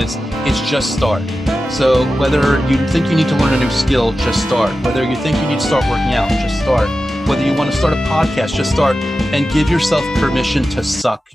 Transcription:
Already playing: tonewheel organ B3 C4 D4 E4 F#4
0.00 upright bass A2, clean electric guitar D3 A3, kick, ride
0.31 upright bass A2, clean electric guitar D3 A3, horn section C4 E4 F#4 C5, snare, ride
0.48 upright bass A2, clean electric guitar D3 B3, kick, snare, ride
0.79 upright bass A2, clean electric guitar D3 A3, tonewheel organ B3 C4 D4 E4 F#4, snare, ride
0.97 upright bass F#2, clean electric guitar D3 A3, kick, ride
1.28 clean electric guitar D3 A3, snare, ride
1.46 upright bass A2, clean electric guitar D3 B3, horn section C4 E4 F#4 B4, tenor saxophone F4, kick, snare, ride
1.65 tenor saxophone C4
1.76 upright bass B1, clean electric guitar D3 A3, tenor saxophone G4, snare, ride
1.94 upright bass C2, clean electric guitar C3 G3, tonewheel organ A#3 C4 D4 E4 A4, tenor saxophone C4, kick, snare, ride
2.12 tenor saxophone G4
2.25 clean electric guitar C3 G3, tenor saxophone C4, horn section D4 E4 A4 A#4, snare, ride
2.42 upright bass C2, clean electric guitar C3 A3, tonewheel organ A#3 C4 D4 E4 A4, tenor saxophone G4, kick, snare, ride
2.62 tenor saxophone C4
2.73 upright bass F2, clean electric guitar C3 G3, snare, ride
2.78 tenor saxophone C4
2.91 upright bass G2, clean electric guitar C3 G3, kick, snare, ride
3.21 clean electric guitar C3 G3, snare, ride
3.39 upright bass A1, clean electric guitar C3 A3, horn section D4 E4 A4 A#4, kick, snare, ride
3.70 clean electric guitar C3 G3, snare, ride
3.87 upright bass G1, clean electric guitar G2 D3, kick, snare, ride
4.18 upright bass D2, clean electric guitar G2 D3, horn section E4 F4 A4 B4, snare, ride
4.36 upright bass D2, clean electric guitar G2 E3, kick, snare, ride
4.66 upright bass C2, clean electric guitar G2 D3, snare, ride
4.84 upright bass D2, clean electric guitar D3 A3, tonewheel organ B3 C4 D4 E4 F#4, tenor saxophone F4, kick, ride
5.15 clean electric guitar D3 A3, snare, ride
5.19 tenor saxophone D4
5.32 upright bass A2, clean electric guitar D3 B3, horn section C4 E4 F#4 B4, kick, snare, ride
5.63 upright bass F#1, clean electric guitar D3 A3, tonewheel organ A3 B3 E4 F4 G4, harmonica F#5, snare, ride
5.81 upright bass G1, clean electric guitar G2 D3, harmonica G5, kick, snare, crash
6.12 clean electric guitar G2 D3, harmonica F5, snare, ride
6.29 upright bass G1, clean electric guitar G2 E3, kick, snare, ride
6.45 harmonica E5
6.60 upright bass C2, clean electric guitar G2 D3, harmonica D5, snare, ride
6.78 upright bass D2, clean electric guitar G2 D3, harmonica C#5, kick, snare, ride
7.08 clean electric guitar G2 D3, snare, ride
7.21 tonewheel organ A3 B3, harmonica C#5
7.26 upright bass B1, clean electric guitar G2 E3, tonewheel organ E4 F4 G4, harmonica D5, kick, snare, ride
7.57 clean electric guitar G2 D3, snare, ride
7.74 upright bass C2, clean electric guitar C3 G3, harmonica E5, kick, ride
8.05 upright bass G2, clean electric guitar C3 G3, snare, ride
8.23 upright bass G2, clean electric guitar C3 A3, kick, snare, ride
8.52 upright bass G2, clean electric guitar C3 G3, tonewheel organ A#3 C4 D4 E4 A4, harmonica E5, snare, ride
8.71 upright bass E2, clean electric guitar C3 G3, harmonica C5, kick, snare, ride
9.01 clean electric guitar C3 G3, snare, ride
9.19 upright bass G2, clean electric guitar C3 A3, kick, snare, ride
9.49 upright bass A1, clean electric guitar C3 G3, harmonica A#4, snare, ride
9.67 upright bass G1, clean electric guitar G2 D3, harmonica B4, kick, ride
9.97 clean electric guitar G2 D3, snare, ride
10.15 upright bass G1, clean electric guitar G2 E3, tonewheel organ A3 B3 E4 F4 G4, kick, snare, ride
10.46 upright bass C2, clean electric guitar G2 D3, snare, ride
10.63 upright bass D2, clean electric guitar G2 D3, kick, ride
10.93 clean electric guitar G2 D3, snare, ride

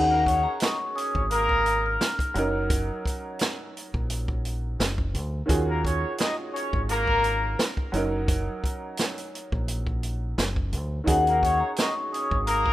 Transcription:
Already playing: fingered electric bass D#2, upright piano D#3 C#4 D#4 F#4 G#4, vibraphone F#5
0.10 trumpet section A#3 A#4
0.26 trumpet section C#4 C#5, kick, closed hi-hat
0.43 vibraphone A#5
0.60 trumpet section D#4 D#5, vibraphone C#6, snare, closed hi-hat
0.96 trumpet section C#4 C#5, vibraphone D#6, closed hi-hat
1.15 fingered electric bass G#1, kick
1.30 trumpet section A#3 A#4, vibraphone D#6, closed hi-hat
1.49 kick
1.66 closed hi-hat
1.86 vibraphone F6
2.01 snare, closed hi-hat
2.19 kick, closed hi-hat
2.34 fingered electric bass F#1, upright piano F#3 C#4 D#4, closed hi-hat
2.39 upright piano A#4
2.70 kick, closed hi-hat
3.05 kick, closed hi-hat
3.39 snare, closed hi-hat
3.77 closed hi-hat
3.94 fingered electric bass A#1, kick
4.10 closed hi-hat
4.28 kick
4.45 closed hi-hat
4.79 fingered electric bass F#1, snare, closed hi-hat
4.98 kick
5.14 fingered electric bass D2, closed hi-hat
5.46 fingered electric bass D#2, upright piano D#3 C#4 F4 F#4, kick, closed hi-hat
5.50 upright piano G#4
5.68 trumpet section A#3 A#4
5.84 trumpet section C#4 C#5, kick, closed hi-hat
6.18 trumpet section D#4 D#5, snare, closed hi-hat
6.53 trumpet section C#4 C#5, closed hi-hat
6.73 fingered electric bass G#1, kick
6.89 trumpet section A#3 A#4, closed hi-hat
7.07 kick
7.24 closed hi-hat
7.59 snare, closed hi-hat
7.77 kick
7.92 fingered electric bass F#1, upright piano F#3 C#4 D#4, closed hi-hat
7.97 upright piano A#4
8.28 kick, closed hi-hat
8.64 kick, closed hi-hat
8.97 snare, closed hi-hat
9.18 closed hi-hat
9.35 closed hi-hat
9.52 fingered electric bass A#1, kick
9.68 closed hi-hat
9.87 kick
10.03 closed hi-hat
10.38 fingered electric bass F#1, snare, closed hi-hat
10.56 kick
10.73 fingered electric bass D2, closed hi-hat
11.04 fingered electric bass D#2, upright piano D#3 C#4 D#4 F#4, vibraphone F#5, kick, closed hi-hat
11.08 upright piano G#4
11.27 trumpet section A#3 A#4, closed hi-hat
11.42 trumpet section C#4 C#5, kick, closed hi-hat
11.60 vibraphone A#5
11.76 trumpet section D#4 D#5, vibraphone C#6, snare, closed hi-hat
12.12 trumpet section C#4 C#5, vibraphone D#6, closed hi-hat
12.31 fingered electric bass G#1, kick
12.47 trumpet section A#3 A#4, vibraphone D#6, closed hi-hat
12.66 kick

